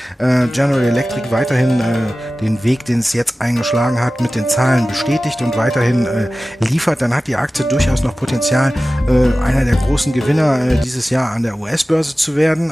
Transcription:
0.41 0.56 D#3 medium
0.57 0.72 F3 medium
0.73 0.82 G3 medium
0.84 0.93 F3 medium
0.95 1.09 G3 medium
1.09 1.23 G#3 medium
1.24 1.37 G3 medium
1.37 1.48 G#3 medium
1.49 1.59 G3 medium
1.59 1.70 F3 medium
1.70 1.82 G3 medium
1.81 1.93 F3 medium
1.94 2.09 D#3 medium
2.08 2.99 D3 medium
3.56 3.74 D4 medium
3.75 4.18 C4 medium
4.19 4.29 D#4 medium
4.30 4.33 C4 soft
4.34 4.50 D4 medium
4.51 4.64 D#4 medium
4.65 4.77 F4 medium
4.78 4.89 D#4 medium
4.90 4.99 D4 medium
4.99 5.11 D#4 medium
5.11 5.23 F4 medium
5.25 5.38 D#4 medium
5.39 5.45 D4 medium
5.45 5.52 D#4 medium
5.53 5.70 D4 medium
5.70 5.80 C4 medium
5.81 6.33 G3 medium
7.55 7.80 D4 medium
7.79 8.00 G1 medium
7.79 8.20 D#4 medium
7.79 frame drum medium
8.21 8.28 D#4 soft
8.28 8.67 D4 medium
8.28 frame drum medium
8.70 8.77 D4 medium
8.76 8.97 D2 medium
8.76 9.24 C4 medium
9.00 9.63 G1 medium
9.24 9.73 B3 medium
9.24 frame drum medium
9.49 frame drum medium
9.72 9.94 G1 medium
9.72 10.21 C4 medium
9.72 frame drum medium
10.21 10.70 G#3 medium
10.21 frame drum medium
10.70 10.84 D2 medium
10.70 10.77 G3 medium
10.77 10.84 F3 medium

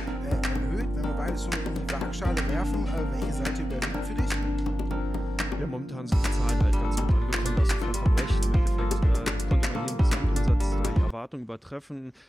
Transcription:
0.00 0.29 G1 medium
0.00 6.08 D3 medium
0.00 6.08 F3 medium
0.00 6.08 A#3 medium
0.00 2.21 C4 medium
0.00 6.08 F4 medium
0.07 0.16 C4 medium
0.07 1.04 C4 medium
0.07 0.16 D4 medium
0.07 0.16 A#4 loud
0.07 low bongo medium
0.31 2.23 G1 medium
0.31 1.01 C4 medium
0.31 1.01 D4 medium
0.31 1.01 A#4 medium
0.31 low bongo medium
0.44 clap medium
0.55 low bongo medium
0.81 low bongo medium
1.04 1.98 C4 medium
1.04 1.98 D4 medium
1.04 1.98 A#4 loud
1.04 low bongo medium
1.28 high bongo medium
1.28 low bongo medium
1.52 clap medium
1.52 low bongo medium
1.66 high bongo loud
1.76 low bongo medium
1.89 clap medium
2.01 2.10 C4 medium
2.01 2.10 D4 medium
2.01 2.10 A#4 loud
2.01 high bongo loud
2.01 low bongo medium
2.25 4.16 G1 medium
2.25 2.50 C4 loud
2.25 2.95 C4 medium
2.25 6.08 D4 medium
2.25 2.95 D4 medium
2.25 2.95 A#4 loud
2.25 low bongo medium
2.38 clap medium
2.49 2.87 D4 loud
2.49 low bongo medium
2.74 low bongo medium
2.86 3.22 C4 loud
2.97 3.92 C4 medium
2.97 3.92 D4 medium
2.97 3.92 A#4 loud
2.97 low bongo medium
3.21 3.35 A#3 medium
3.21 high bongo medium
3.21 low bongo medium
3.34 3.71 C4 loud
3.46 clap medium
3.46 high bongo medium
3.46 low bongo medium
3.70 3.82 A#3 medium
3.70 low bongo medium
3.82 3.95 A#3 medium
3.82 clap medium
3.82 high bongo medium
3.93 4.03 C4 medium
3.93 5.39 D4 loud
3.93 4.03 D4 medium
3.93 4.03 A#4 loud
3.93 low bongo medium
4.18 5.64 G1 medium
4.18 4.88 C4 medium
4.18 4.88 D4 medium
4.18 4.88 A#4 loud
4.18 low bongo medium
4.31 clap medium
4.43 low bongo medium
4.66 low bongo medium
4.79 high bongo medium
4.91 5.64 C4 medium
4.91 5.64 D4 medium
4.91 5.64 A#4 loud
4.91 low bongo medium
5.14 high bongo medium
5.14 low bongo medium
5.39 clap medium
5.39 low bongo medium
5.52 high bongo loud
6.12 8.24 G1 loud
6.12 11.11 D3 medium
6.12 11.11 F3 medium
6.12 11.11 G3 medium
6.12 6.72 G3 medium
6.12 11.11 A#3 medium
6.12 6.82 A#3 medium
6.12 7.05 D4 medium
6.12 11.11 F4 loud
6.12 6.82 F4 medium
6.12 6.82 A4 loud
6.12 kick loud
6.12 crash loud
6.24 clap loud
6.24 closed hi-hat medium
6.24 low bongo loud
6.49 7.21 D4 medium
6.49 closed hi-hat medium
6.60 kick loud
6.73 6.96 G3 loud
6.73 closed hi-hat soft
6.85 7.79 A#3 medium
6.85 7.79 F4 medium
6.85 7.79 A4 loud
6.97 7.93 G3 medium
6.97 closed hi-hat medium
6.97 high bongo loud
7.09 7.31 F4 loud
7.09 kick loud
7.21 7.45 D4 medium
7.33 7.60 F4 loud
7.33 clap medium
7.33 low bongo medium
7.46 7.69 D4 loud
7.46 closed hi-hat medium
7.57 7.84 G4 loud
7.57 kick loud
7.70 9.26 D4 medium
7.70 clap loud
7.70 closed hi-hat soft
7.81 7.90 A#3 loud
7.81 7.90 F4 medium
7.81 8.54 F4 loud
7.81 7.90 A4 loud
7.81 low bongo medium
7.94 9.07 G3 medium
7.94 closed hi-hat medium
8.06 8.75 A#3 loud
8.06 8.75 F4 medium
8.06 8.75 A4 loud
8.06 kick loud
8.17 clap medium
8.17 closed hi-hat soft
8.17 low bongo medium
8.30 9.69 G1 medium
8.30 9.71 G4 medium
8.43 closed hi-hat medium
8.54 9.07 F3 loud
8.54 9.04 F4 loud
8.54 kick loud
8.67 closed hi-hat soft
8.78 9.75 A#3 medium
8.78 9.72 A#3 loud
8.78 9.72 F4 medium
8.78 9.72 A4 loud
8.91 closed hi-hat medium
8.91 high bongo loud
9.02 11.11 D3 medium
9.02 9.75 D4 medium
9.02 kick loud
9.14 closed hi-hat soft
9.14 high bongo medium
9.26 10.36 D4 medium
9.26 clap loud
9.26 high bongo loud
9.26 low bongo medium
9.40 closed hi-hat medium
9.51 11.11 F3 loud
9.51 kick loud
9.63 clap loud
9.63 closed hi-hat soft
9.63 high bongo medium
9.75 11.11 A#3 medium
9.75 9.84 A#3 loud
9.75 9.84 F4 medium
9.75 9.84 A4 loud
9.75 low bongo medium
9.88 closed hi-hat medium
9.99 10.59 G3 medium
9.99 10.69 A#3 loud
9.99 10.98 D4 medium
9.99 10.69 F4 medium
9.99 10.69 A4 loud
9.99 kick loud
10.12 clap loud
10.12 closed hi-hat soft
10.12 low bongo loud
10.23 10.90 G1 medium
10.36 11.08 D4 medium
10.36 closed hi-hat medium
10.48 kick loud
10.60 10.83 G3 loud
10.60 closed hi-hat soft
10.72 11.11 A#3 loud
10.72 11.11 F4 medium
10.72 11.11 A4 loud
10.84 11.11 G3 medium
10.84 closed hi-hat medium
10.84 high bongo loud
10.96 11.11 A#1 medium
10.96 11.11 F4 loud
10.96 kick loud

